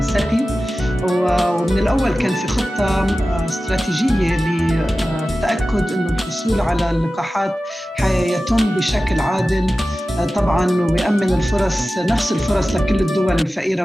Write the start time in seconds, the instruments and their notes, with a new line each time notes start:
Already playing: string section D3 A3 B3, tine electric piano A3 B3 C#4 D4 F#4 A4, analog synth lead E5
0.08 analog synth bass B1, kick, snare, closed hi-hat
0.18 analog synth bass D2, analog synth lead E5, snare, clap, closed hi-hat
0.39 closed hi-hat
0.48 analog synth bass A#1, tine electric piano A3 C#4 D4 F#4, open hi-hat
0.68 snare, closed hi-hat
0.78 analog synth bass B1, tine electric piano A3 B3 D4 F#4, analog synth lead F#5, kick, closed hi-hat
0.99 closed hi-hat
1.08 analog synth lead D5, closed hi-hat, tambourine
1.28 analog synth bass B1, kick, closed hi-hat
1.38 snare, clap, closed hi-hat, tambourine
1.58 closed hi-hat
1.68 analog synth bass B1, analog synth lead B4, kick, closed hi-hat, tambourine
1.88 kick, closed hi-hat
1.98 analog synth bass B2, analog synth lead B4, kick, closed hi-hat, tambourine
2.18 analog synth bass B2, closed hi-hat
2.28 tine electric piano A3 C#4 D4 F#4, analog synth lead A5, closed hi-hat, tambourine
2.48 analog synth bass B1, kick, snare, closed hi-hat
2.58 analog synth lead F#5, snare, clap, closed hi-hat, tambourine
2.79 analog synth bass B1, closed hi-hat
2.88 analog synth bass D2, tine electric piano A3 C#4 D4 F#4, kick, open hi-hat, tambourine
3.08 analog synth bass D#2, snare, closed hi-hat
3.17 analog synth bass E1, string section E3 A4, tine electric piano A3 B3 D4 F#4, analog synth lead E5, kick, closed hi-hat
3.39 closed hi-hat
3.48 analog synth lead F#5, closed hi-hat, tambourine
3.68 analog synth bass E1, kick, closed hi-hat
3.78 snare, clap, closed hi-hat, tambourine
3.99 closed hi-hat
4.08 analog synth bass E1, analog synth lead G#5, kick, closed hi-hat, tambourine
4.28 analog synth lead A5, kick, closed hi-hat
4.39 analog synth bass E2, closed hi-hat, tambourine
4.59 analog synth bass E2, closed hi-hat
4.68 tine electric piano A3 B3 D4 F#4, analog synth lead E5, kick, closed hi-hat, tambourine
4.89 analog synth bass E1, kick, snare, closed hi-hat
4.99 analog synth bass F#1, analog synth lead E5, snare, clap, closed hi-hat, tambourine
5.19 closed hi-hat
5.28 analog synth bass D#1, tine electric piano A3 B3 D4 F#4, open hi-hat, tambourine
5.49 snare, closed hi-hat
5.58 analog synth bass E1, tine electric piano A3 B3 D4 F#4, analog synth lead F#5, kick, closed hi-hat
5.79 closed hi-hat
5.89 closed hi-hat, tambourine
6.08 analog synth bass E1, kick, closed hi-hat
6.19 analog synth lead E5, snare, clap, closed hi-hat, tambourine
6.39 closed hi-hat
6.48 analog synth bass E1, analog synth lead B4, kick, open hi-hat, tambourine
6.69 kick, closed hi-hat
6.79 kick, snare
7.40 analog synth lead D5
7.70 analog synth lead E5
7.98 analog synth bass B1, tine electric piano A3 B3 D4 F#4, analog synth lead D5, kick, closed hi-hat, crash
8.19 closed hi-hat
8.28 analog synth lead D5, closed hi-hat, tambourine
8.48 analog synth bass B1, kick, closed hi-hat
8.58 tine electric piano A3 C#4 D4 F#4, analog synth lead F#5, snare, clap, closed hi-hat, tambourine
8.79 closed hi-hat
8.88 analog synth bass B1, analog synth lead A5, kick, closed hi-hat, tambourine
9.08 kick, closed hi-hat
9.18 analog synth bass B2, closed hi-hat, tambourine
9.39 analog synth bass B2, closed hi-hat
9.48 kick, closed hi-hat, tambourine
9.68 analog synth bass B1, kick, snare, closed hi-hat
9.78 analog synth bass D2, analog synth lead D5, snare, clap, closed hi-hat, tambourine
9.99 closed hi-hat
10.08 analog synth bass A#1, tine electric piano A3 C#4 D4 F#4, analog synth lead E5, open hi-hat, tambourine
10.28 snare, closed hi-hat
10.38 analog synth bass B1, tine electric piano A3 B3 D4 G#4, analog synth lead D5, kick, closed hi-hat
10.59 closed hi-hat
10.68 analog synth lead D5, closed hi-hat, tambourine
10.88 analog synth bass B1, kick, closed hi-hat
10.98 tine electric piano A3 C#4 D4 F#4, analog synth lead F#5, snare, clap, closed hi-hat, tambourine
11.19 closed hi-hat
11.28 analog synth bass B1, analog synth lead A5, kick, closed hi-hat, tambourine
11.48 kick, closed hi-hat
11.58 analog synth bass B2, kick, closed hi-hat, tambourine
11.78 analog synth bass B2, closed hi-hat
11.89 closed hi-hat, tambourine
12.08 analog synth bass B1, kick, snare, closed hi-hat
12.18 analog synth lead D5, snare, clap, closed hi-hat, tambourine
12.39 analog synth bass B1, closed hi-hat
12.48 analog synth bass D2, tine electric piano A3 C#4 D4 F#4, analog synth lead E5, kick, open hi-hat, tambourine
12.68 analog synth bass D#2, snare, closed hi-hat
12.78 analog synth bass E1, tine electric piano A3 B3 D4 F#4, analog synth lead D5, kick, closed hi-hat
12.99 closed hi-hat
13.08 analog synth lead D5, closed hi-hat, tambourine
13.28 analog synth bass E1, kick, closed hi-hat
13.38 tine electric piano G#3 A3 B3 D4, analog synth lead F#5, snare, clap, closed hi-hat, tambourine